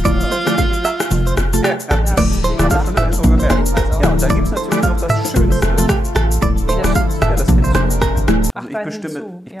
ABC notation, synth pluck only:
X:1
M:4/4
L:1/16
Q:"Swing 16ths" 1/4=113
K:Dm
V:1 name="Synth pluck" clef=bass
[D,F,A,E] z2 [D,F,A,E] z4 [C,F,A,F]3 [C,F,A,F] z4 | [D,F,A,E] z2 [D,F,A,E] z4 [C,F,B,D]2 [C,F,B,D] z3 [D,F,A,E]2 | [D,F,A,E] z2 [D,F,A,E] z4 [C,F,A,F]3 [C,F,A,F] z4 | [D,F,A,E] z2 [D,F,A,E] z4 [C,F,B,D]2 [C,F,B,D] z3 [D,F,A,E]2 |]